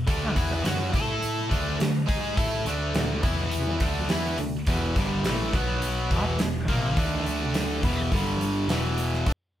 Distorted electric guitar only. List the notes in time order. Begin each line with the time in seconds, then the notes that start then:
0.07 D3 A3 D4
0.35 E3 B3 E4
0.65 F#3 C#4 F#4
0.93 A3 E4 A4
1.50 D3 A3 D4
1.79 D3 A3
2.07 G#3 D#4 G#4
2.37 A3 E4 A4
2.66 D3 A3 D4
3.23 E3 B3 E4
3.80 D3 A3 D4
4.09 E3 B3 E4
4.38 D3 A3
4.67 E2 B2 E3
4.96 G2 D3 G3
5.24 A2 E3 A3
5.53 B2 F#3 B3
6.11 E2 B2 E3
6.39 E2 B2
6.68 A#2 F3 A#3
6.97 D3 A3 D4
7.83 E2 B2 E3
8.12 G2 D3 G3
8.68 E2 B2 E3
9.27 D3 A3 D4